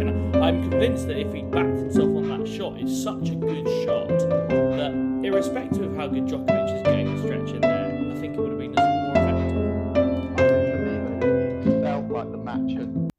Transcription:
Already playing: F1 F2 G#3 C5
0.34 C4 D5
0.72 C3 C5
1.14 G#3
1.53 C3 G#4
1.95 A1 A2 G4
2.39 A3
2.82 C4
3.21 E3
3.42 A4
3.65 A3 B4
3.88 D5
4.09 E3 C5
4.31 D5
4.49 C2 C3 C5
4.93 C4
5.32 E4 D5
5.71 G3
6.11 C4
6.48 G3 E5
6.85 G1 G2 D5
7.23 A3
7.63 B3 E5
8.01 D3
8.38 A3
8.77 D3 F5
9.15 F1 F2 E5
9.56 G#3
9.95 C4 D5
10.38 C3 C5
10.79 G#3
11.21 C3 B4
11.65 A1 A2 C5
12.10 A3
12.54 C4
12.96 E3

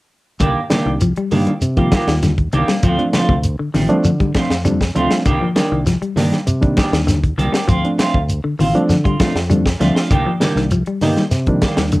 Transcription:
0.40 C2 D3 D#3 A#3 D4 G4, kick, closed hi-hat, shekere
0.70 D#3 G3 A#3 D4 G4, muted fingered electric bass stroke, snare, closed hi-hat, high conga, low conga, shekere
0.86 C2 D#3
1.01 F3, closed hi-hat, shekere
1.16 G3, muted fingered electric bass stroke, closed hi-hat
1.31 G2 D#3 G3 A#3 D4 G4, open hi-hat, low conga, shekere
1.47 closed hi-hat, high conga
1.61 C3, closed hi-hat, shekere
1.77 D#3 F3 G3 A#3 D4 F4 G4, kick, closed hi-hat
1.92 D#3 A#3 D4 G4, kick, snare, closed hi-hat, high conga, shekere
2.07 D#2 D#3, snare, closed hi-hat
2.22 D3, snare, closed hi-hat, high conga, shekere
2.38 kick, closed hi-hat
2.53 C2 D#3 A#3 D4 G4, closed hi-hat, low conga, shekere
2.68 G3 A#3 D4, snare, closed hi-hat, high conga
2.83 D2 F3 A3 C4 F4, kick, closed hi-hat, shekere
2.98 F3 A3 C4 D4, closed hi-hat
3.13 F3 A3 C4 F4, muted fingered electric bass stroke, snare, closed hi-hat, high conga, low conga, shekere
3.29 D2 C3, kick
3.44 closed hi-hat, shekere
3.59 D3, muted fingered electric bass stroke
3.74 A1 D#3 F3 A3 C4 D4, snare, open hi-hat, low conga, shekere
3.89 F3 A3 C4 D4, closed hi-hat, high conga
4.04 D3 F3, closed hi-hat, shekere
4.20 G3, kick, closed hi-hat, high conga
4.35 F3 A3 C4 D4 F4, kick, snare, closed hi-hat, high conga, shekere
4.50 F2, snare, closed hi-hat
4.65 F3 G3 A3 C4 D4, closed hi-hat, high conga, low conga, shekere
4.81 kick, snare, closed hi-hat
4.95 D2 F3 A3 C4 D4 F4, closed hi-hat, low conga, shekere
5.11 snare, closed hi-hat, high conga
5.25 C2 D3 D#3 A#3 D4 G4, kick, closed hi-hat, shekere
5.41 F3
5.55 D#3 G3 A#3 D4 G4, muted fingered electric bass stroke, snare, closed hi-hat, high conga, shekere
5.72 C2 D#3
5.86 F3, snare, closed hi-hat, shekere
6.01 G3, muted fingered electric bass stroke, closed hi-hat
6.16 G2 D#3 G3 A#3 D4 G4, snare, open hi-hat, low conga, shekere
6.32 snare, closed hi-hat, high conga
6.47 C3, closed hi-hat, shekere
6.61 D#3 G3 A#3 D4, kick, closed hi-hat, high conga
6.77 D#3 D4 G4, kick, snare, closed hi-hat, high conga, shekere
6.92 D#2 D#3, snare, closed hi-hat
7.07 D3, snare, closed hi-hat, high conga, low conga, shekere
7.24 kick, closed hi-hat
7.38 C2 D#3 A#3 D4 G4, muted clean electric guitar stroke, closed hi-hat, high conga, low conga, shekere
7.53 G3 A#3 D4 G4, snare, closed hi-hat
7.68 D2 F3 C4 F4, muted clean electric guitar stroke, kick, closed hi-hat, shekere
7.84 F3 A3 C4 D4, closed hi-hat
7.98 A3 C4 F4, muted fingered electric bass stroke, snare, closed hi-hat, high conga, shekere
8.14 D2, kick
8.29 closed hi-hat, shekere
8.44 D3, muted fingered electric bass stroke
8.59 A1 D#3 C4 F4, muted clean electric guitar stroke, open hi-hat, low conga, shekere
8.75 F3 A3 C4 D4, closed hi-hat, high conga
8.89 D3 F3, snare, closed hi-hat, shekere
9.04 G3 C4 F4, kick, closed hi-hat
9.20 F3 A3 C4 D4 F4, kick, snare, closed hi-hat, high conga, shekere
9.35 F2, snare, closed hi-hat
9.50 F3 G3 A3 C4 D4, closed hi-hat, high conga, low conga, shekere
9.66 kick, snare, closed hi-hat
9.80 D2 F3 A3 C4 D4 F4, snare, closed hi-hat, high conga, low conga, shekere
9.95 C4 F4, muted fingered electric bass stroke, snare, closed hi-hat
10.10 C2 D3 D#3 A#3 D4 G4, kick, closed hi-hat, shekere
10.26 F3
10.40 D#3 G3 A#3 D4 G4, muted fingered electric bass stroke, snare, closed hi-hat, high conga, low conga, shekere
10.56 C2 D#3, snare
10.71 F3, closed hi-hat, shekere
10.86 G3, closed hi-hat
11.01 G2 D#3 G3 A#3 D4 D#4 G4, snare, open hi-hat, low conga, shekere
11.16 snare, closed hi-hat, high conga
11.31 C3, snare, closed hi-hat, shekere
11.47 D#3 F3 G3 A#3 D4, kick, closed hi-hat
11.62 D#3 A#3 D4 G4, kick, snare, closed hi-hat, high conga, shekere
11.77 D#2 D#3, snare, closed hi-hat, high conga
11.92 D3, closed hi-hat, high conga, shekere

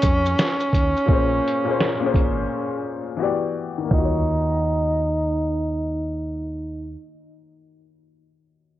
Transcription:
Already playing: D#3 A#3 C#4 F4 F#4 G#4
0.02 F2, kick, closed hi-hat, shaker
0.26 shaker
0.39 snare, shaker
0.60 shaker
0.73 D#2, kick, closed hi-hat, shaker
0.97 shaker
1.06 A#1 A#2 A#3 C#4, kick
1.11 G#4 C5
1.48 closed hi-hat
1.64 A#2 A#3 C#4
1.69 G#4 C5
1.80 snare
1.99 A#2 A#3 C#4
2.05 G#4 C5
2.14 G#1, kick, closed hi-hat
3.17 E3 B3 F#4
3.22 G4 D5
3.78 D#3
3.84 A#3
3.91 D#2 D#4 F4, kick, floor tom
3.98 F#4
4.05 C#5

